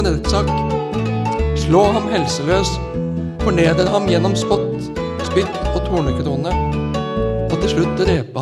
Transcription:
Already playing: C#2 A3
0.02 E4 A4 C#5
0.24 D2 D3 B4
0.47 C#3 D4 F#4 A4
0.69 B3 D4 F#4 G#4 A4
0.91 A1 D3 A3 G#4
0.98 A3 F#4
1.05 B3 G#4
1.14 D4 F#4 A4
1.25 C#3 A4
1.36 D2 D3 A3 E4
1.59 D4 F#4 A4
1.72 A3 F#4
1.82 E2 E3 B3 G#4
2.05 B3 E4 G#4
2.17 B3 G#4
2.27 D3 B3 E4 G#4 B4
2.49 B1 B2 E3 A4
2.71 B3 E4 G#4
2.94 E2 E3
3.17 B3 E4 G#4
3.39 D2 D3 B4
3.62 E3 D4 F4 A4 C#5
3.83 F#3 D4 F4 A4 D5
4.06 A1 F3 A3 D5
4.27 D4 F4 A4
4.41 E3 C#5
4.50 B1 D3
4.72 D4 F4 A4
4.95 E2 E3 B4
5.17 E3 B3 E4 G#4 C#5
5.24 D3 B4
5.31 E3 C#5
5.39 F#3 B3 E4 G#4 D5
5.46 G#3 E5
5.53 F#3 D5
5.62 B1 B2 G#3 D5
5.83 B3 E4 G#4
5.97 E3 C#5
6.06 E2 E3
6.28 B3 E4 G#4
6.51 D2 D3 A4
6.72 D3 A3 D4 F#4 B4
6.94 F#3 A3 D4 F#4 C#5
7.17 A1 A3
7.38 A3 D4 F#4
7.50 E3 C#5
7.61 D2 D3 B4
7.82 D3 A3 D4 F#4 B4
8.04 E2 E3 A4

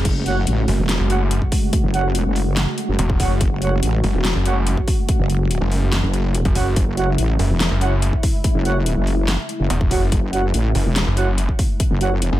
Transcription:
Already playing: C#3 G#3 A3
0.05 F#1 F#4, kick, closed hi-hat, crash
0.26 F#4 C#5 F#5, closed hi-hat
0.47 A1, closed hi-hat
0.68 F#1, open hi-hat
0.79 E1
0.89 snare, closed hi-hat
1.00 F#1
1.10 F#4 C#5 F#5, closed hi-hat
1.31 closed hi-hat
1.42 kick
1.52 kick, open hi-hat
1.73 kick, closed hi-hat
1.84 F#1
1.94 F#4 C#5 F#5, closed hi-hat
2.15 closed hi-hat
2.26 F#1
2.36 open hi-hat
2.57 snare, closed hi-hat
2.78 closed hi-hat
2.89 F#1
2.99 E1, closed hi-hat
3.10 kick
3.20 F#4 C#5 F#5, kick, open hi-hat
3.31 F#1
3.41 F#1, kick, closed hi-hat
3.62 F#4 C#5 F#5, closed hi-hat
3.83 A1, closed hi-hat
4.04 F#1, open hi-hat
4.14 E1
4.25 snare, closed hi-hat
4.35 F#1
4.46 F#4 C#5 F#5, closed hi-hat
4.67 closed hi-hat
4.77 kick
4.88 kick, open hi-hat
5.09 kick, closed hi-hat
5.19 F#1
5.30 closed hi-hat
5.51 closed hi-hat
5.61 F#1
5.72 open hi-hat
5.93 snare, closed hi-hat
6.03 F#1
6.14 closed hi-hat
6.35 closed hi-hat
6.45 F#1, kick, closed hi-hat
6.55 F#4 C#5 F#5, kick, open hi-hat
6.76 F#1 E4, kick, closed hi-hat
6.97 F#4 C#5 F#5, closed hi-hat
7.18 A1, closed hi-hat
7.39 F#1, open hi-hat
7.50 E1
7.60 snare, closed hi-hat
7.71 F#1
7.81 F#4 C#5 F#5, closed hi-hat
8.02 closed hi-hat
8.13 kick
8.23 kick, open hi-hat
8.44 kick, closed hi-hat
8.55 F#1
8.65 F#4 C#5 F#5, closed hi-hat
8.86 closed hi-hat
8.97 F#1
9.07 open hi-hat
9.28 snare, closed hi-hat
9.49 closed hi-hat
9.60 F#1
9.70 E1, closed hi-hat
9.81 kick
9.91 F#4 C#5 F#5, kick, open hi-hat
10.02 F#1
10.12 F#1, kick, closed hi-hat
10.33 F#4 C#5 F#5, closed hi-hat
10.54 A1, closed hi-hat
10.75 F#1, open hi-hat
10.86 E1
10.96 snare, closed hi-hat
11.07 F#1
11.17 F#4 C#5 F#5, closed hi-hat
11.38 closed hi-hat
11.49 kick
11.59 kick, open hi-hat
11.80 kick, closed hi-hat
11.91 F#1
12.01 F#4 C#5 F#5, closed hi-hat
12.22 closed hi-hat
12.33 F#1

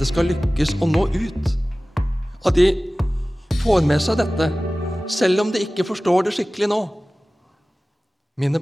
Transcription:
Already playing: G3 C4 F4 E5
0.17 D2, open hi-hat
0.43 kick
0.69 G2, finger snap, open hi-hat
0.94 finger snap, kick
1.10 D2
1.20 open hi-hat
1.36 D2
1.46 kick
1.71 open hi-hat
1.97 finger snap, kick
2.13 open hi-hat
2.23 open hi-hat
2.48 kick
2.74 open hi-hat
2.99 finger snap, kick
3.25 open hi-hat
3.51 E2 A3 F#4 G4 D5, kick, crash

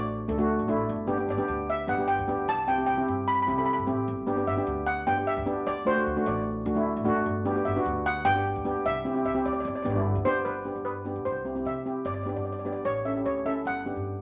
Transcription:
Already playing: A1 D5
0.28 D2 A3 D4 A4
0.38 A3 D4 F#4
0.59 A1
0.68 A1 A3 D4 E4
0.89 G1
1.07 B3 D4 G4
1.18 B3 D4 G4
1.29 G1 D5
1.37 B3 D4 G4
1.48 D2
1.70 E5
1.87 G1 B3 D4 G4 F#5
1.98 B3 D4 G4
2.08 G5
2.18 D2
2.27 D2 B3 D4 G4
2.48 C2 A5
2.67 C4 E4 G4 G5
2.78 C4 E4 G4
2.86 C2 G5
2.97 C4 E4 G4
3.08 G2
3.28 B5
3.35 B5
3.42 B5
3.47 C2 C4 E4 G4 B5
3.58 C4 E4 A4 B5
3.66 B5
3.73 B5
3.78 G2
3.87 A1 C4 E4 G4
4.08 G1
4.27 B3 D4 G4
4.36 B3 D4 G4
4.47 G1 E5
4.57 B3 D4 G4
4.67 D2
4.86 F#5
5.06 G1 B3 D4 G4 G5
5.16 B3 D4 G4
5.27 E5
5.37 D2
5.46 D2 B3 D4 G4
5.66 D2 D5
5.85 A3 D4 F#4 C5
5.95 A3 D4 F#4
6.06 D2
6.16 A3 D4 F#4
6.26 A1 D5
6.65 D2 A3 D4 F#4
6.75 A3 D4 E4
6.96 A1
7.05 G#1 A3 D4 F#4
7.26 G1
7.45 B3 D4 G4
7.55 B3 D4 G4
7.65 G1 E5
7.76 B3 D4 F#4
7.85 D2
8.06 F#5
8.25 G1 B3 D4 G4 G5
8.35 B3 D4 G4
8.56 D2
8.64 D2 B3 D4 G4
8.85 C2 E5
9.05 C4 E4 G4
9.14 C4 E4 G4
9.25 C2 E5
9.35 C4 E4 G4
9.45 D2 D5
9.53 D5
9.60 D5
9.65 G1 D5
9.75 D5
9.83 G1 B3 D4 G4 D5
9.90 D5
9.95 B3 D4 E4
10.15 D2
10.25 D2 B3 D4 G4 C5
10.45 G1 B4
10.65 B3 D4 G4
10.76 G2
10.85 B4
11.05 B3 D4 G4
11.16 B1
11.25 C2 C5
11.45 C4 E4 G4
11.55 C4 E4 G4
11.65 C3 E5
11.86 C4 E4 G4
12.05 G1 D5
12.14 D5
12.23 B3 D4 G4 D5
12.29 D5
12.36 G2 D5
12.45 D5
12.52 D5
12.59 D5
12.65 B3 D4 G4 D5
12.73 G1 D5
12.85 A1 C#5
13.05 C#4 E4 A4 E5
13.15 C#4 E4 G4
13.25 D2 C#5
13.45 C#4 E4 A4 E5
13.65 G1 F#5
13.85 B3 D4 G4
13.96 G2

